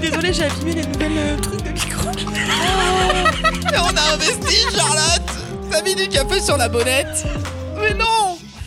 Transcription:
Already playing: F2 F3 D#4 D#5
0.06 F2, closed hi-hat
0.14 closed hi-hat
0.21 closed hi-hat
0.29 F1 G#3 D4 D5
0.39 F2, closed hi-hat
0.50 C4 C5, clap
0.61 closed hi-hat
0.72 C4 D#4 D#5, closed hi-hat
0.83 closed hi-hat
0.94 G#1 G#2 G3 G4, closed hi-hat
1.15 D#2
1.26 G#1 G#3 G#4
1.37 G#2 G3 G4
1.48 C3
1.59 G#1 D#3 F3 F4, closed hi-hat
1.81 clap, closed hi-hat
2.02 G3 G#3 G4, closed hi-hat
2.13 closed hi-hat
2.24 G#3 G#4
2.35 closed hi-hat
2.46 G3 C4 G4, closed hi-hat
2.51 closed hi-hat
2.57 closed hi-hat
2.62 closed hi-hat
2.68 F1 F2 G#3 G#4, closed hi-hat
2.89 F2
3.00 F1 C4 C5
3.11 F2 D4 D5
3.22 F2
3.32 F1 F3 C4 C5, cross-stick, clap, closed hi-hat
3.54 F2, closed hi-hat
3.62 closed hi-hat
3.69 closed hi-hat
3.76 F1 G3 C4 G4, closed hi-hat
3.84 F1, closed hi-hat
3.91 closed hi-hat
3.98 clap
4.09 closed hi-hat
4.19 G#3 C4 G#4, cross-stick, closed hi-hat
4.31 closed hi-hat
4.42 C2 G3 G4, crash
4.74 C3 G#3 G#4
4.85 G3 G4
5.07 C2 F3 F4
5.29 clap
5.39 C3
5.50 G3 G4
5.56 C2
5.72 G#3 G#4
5.94 G3 G4
6.16 F1 G#3 G#4
6.37 C2
6.48 F2 C4 C5
6.59 D4 D5
6.81 D#4 D#5, clap
7.24 F1 D4 D5
7.35 F2
7.46 C4 C5, clap
7.68 D#4 D#5
7.89 G#1 G3 G4

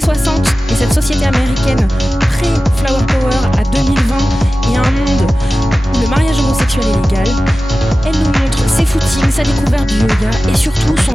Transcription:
Already playing: F#3 C#4
0.03 A2, kick, closed hi-hat, shaker
0.14 F#1, closed hi-hat
0.24 F#1 F#2, open hi-hat, shaker
0.36 F#1 F#2, closed hi-hat
0.47 F#2, kick, snare, clap, closed hi-hat, open hi-hat
0.58 closed hi-hat
0.68 F#1 A2, open hi-hat, shaker
0.80 F#1 A2, snare, open hi-hat
0.91 kick, closed hi-hat, shaker
1.02 F#1 F#2, closed hi-hat
1.12 F#1 F#2, open hi-hat, shaker
1.24 F#1 F#2, closed hi-hat
1.34 kick, snare, clap, closed hi-hat, shaker
1.46 A2, snare, closed hi-hat
1.56 F#1 A2, open hi-hat, shaker
1.68 F#1, closed hi-hat
1.78 F#2, kick, closed hi-hat, shaker
1.90 F#1 F#2, snare, closed hi-hat
2.00 F#1 F#2, open hi-hat, shaker
2.11 F#1, closed hi-hat
2.22 A2, kick, snare, clap, closed hi-hat, shaker
2.33 A2, closed hi-hat
2.44 F#1, open hi-hat, shaker
2.55 F#1 F#2, closed hi-hat
2.66 F#2, kick, closed hi-hat, shaker
2.77 F#1 F#2, closed hi-hat
2.88 F#1, open hi-hat, shaker
2.99 F#1 A2, closed hi-hat
3.09 A2, kick, snare, clap, closed hi-hat, shaker
3.21 closed hi-hat
3.31 F#1 F#2, snare, open hi-hat, shaker
3.43 F#1 F#2, closed hi-hat
3.53 kick, closed hi-hat, shaker
3.65 F#1, closed hi-hat
3.75 F#1 C#3, open hi-hat, shaker
3.87 F#1 F#2, closed hi-hat
3.97 kick, snare, clap, closed hi-hat, open hi-hat
4.09 F#2, closed hi-hat
4.19 F#1 G2, open hi-hat, shaker
4.30 F#1 F#2, snare, open hi-hat
4.40 F#2, kick, closed hi-hat, shaker
4.52 F#1, closed hi-hat
4.63 F#1 A2, open hi-hat, shaker
4.74 F#1 A2, closed hi-hat
4.84 kick, snare, clap, closed hi-hat, shaker
4.96 F#2, snare, closed hi-hat
5.06 F#1 F#2, open hi-hat, shaker
5.18 F#1 F#2, closed hi-hat
5.29 kick, closed hi-hat, shaker
5.40 F#1 A2, snare, closed hi-hat
5.50 F#1 A2, open hi-hat, shaker
5.62 F#1, closed hi-hat
5.72 F#2, kick, snare, clap, closed hi-hat, shaker
5.84 F#2, closed hi-hat
5.93 F#1 F#2, open hi-hat, shaker
6.06 F#1, closed hi-hat
6.16 A2, kick, closed hi-hat, shaker
6.28 F#1 A2, closed hi-hat
6.38 F#1, open hi-hat, shaker
6.49 F#1 F#2, closed hi-hat
6.60 F#2, kick, snare, clap, closed hi-hat, shaker
6.72 F#2, closed hi-hat
6.82 F#1, snare, open hi-hat, shaker
6.93 F#1 A2, closed hi-hat
7.04 A2, kick, closed hi-hat, shaker
7.15 F#1, closed hi-hat
7.25 F#1 F#2, open hi-hat, shaker
7.37 F#1 F#2, closed hi-hat
7.48 F#2, kick, snare, clap, closed hi-hat, open hi-hat
7.59 closed hi-hat
7.69 F#1 A2, open hi-hat, shaker
7.80 F#1 A2, snare, open hi-hat
7.91 kick, closed hi-hat, shaker
8.03 F#1 F#2, closed hi-hat
8.13 F#1 F#2, open hi-hat, shaker
8.25 F#1 F#2, closed hi-hat
8.34 kick, snare, clap, closed hi-hat, shaker
8.47 A2, snare, closed hi-hat
8.57 F#1 A2, open hi-hat, shaker
8.68 F#1, closed hi-hat
8.79 F#2, kick, closed hi-hat, shaker
8.90 F#1 F#2, snare, closed hi-hat
9.00 F#1 F#2, snare, open hi-hat, shaker
9.06 snare, shaker
9.12 F#1, snare, closed hi-hat, shaker
9.18 snare, shaker
9.23 A2, kick, snare, clap, closed hi-hat
9.34 A2, closed hi-hat
9.44 F#1, open hi-hat, shaker
9.56 F#1 F#2, closed hi-hat
9.67 F#2, kick, closed hi-hat, shaker
9.78 F#1 F#2, closed hi-hat
9.88 F#1, open hi-hat, shaker
10.00 F#1 A2, closed hi-hat
10.09 A2, kick, snare, clap, closed hi-hat, shaker
10.22 closed hi-hat
10.32 F#1 F#2, snare, open hi-hat, shaker
10.44 F#1 F#2, closed hi-hat
10.54 kick, closed hi-hat, shaker
10.66 F#1, closed hi-hat
10.75 F#1 A2, open hi-hat, shaker
10.87 F#1 F#3, closed hi-hat
10.98 F#3, kick, snare, clap, closed hi-hat, open hi-hat
11.09 F#3, closed hi-hat

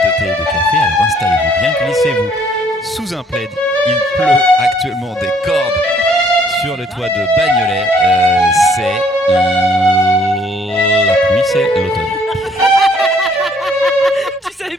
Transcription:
Already playing: E5
0.28 D5
0.49 A5
0.83 G#5
1.19 F#5
1.39 E5
1.77 C#5
1.87 B4
2.33 A4
3.32 C#5
3.56 C#5
3.78 D5
4.02 C#5
4.22 F#5
5.15 C#5
5.42 C#5
5.62 D5
5.87 E5
6.07 F5
7.03 E5
7.25 E5
7.48 F#5
7.56 G#5
7.61 F#5
7.73 E5
7.94 F#5
8.20 F#5
8.39 G#5
8.65 F#5
8.85 C#5
9.13 C#5
9.34 F#5
9.81 F#5
10.75 E5
11.12 C#5
11.52 B4
11.72 A4
12.60 G5
12.98 E5
13.34 D5
13.56 C#5

